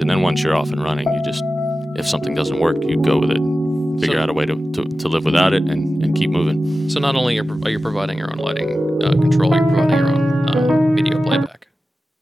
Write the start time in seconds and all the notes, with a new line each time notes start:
Already playing: D3 G#3 A#3 F#4 F#5
1.06 E5
2.22 C#4 F#4
2.46 E4 A#4
2.60 D4 G#4
2.85 C#4 F#4
2.91 D#3
2.95 A#3
2.99 C#4
3.04 F#4
5.26 D#3 G3 C4
5.31 C#4 F4
6.00 D#3
6.05 G#3
6.09 C#4
6.14 F#4
8.38 G#4 C#5
8.61 F#4 B4
8.75 D#4 A#4
8.98 D#4 G#4
9.06 C#3
9.10 E3
9.15 B2
9.19 D#4
9.52 E4
9.77 D#4
9.92 C#4
10.54 B3
10.69 D#4
11.32 C#4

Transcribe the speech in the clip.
And then once you're off and running, you just if something doesn't work, you go with it, figure So- out a way to, to, to live without it, and, and keep moving. So not only are you- are you providing your own lighting uh, control, you're providing your own uh, video playback.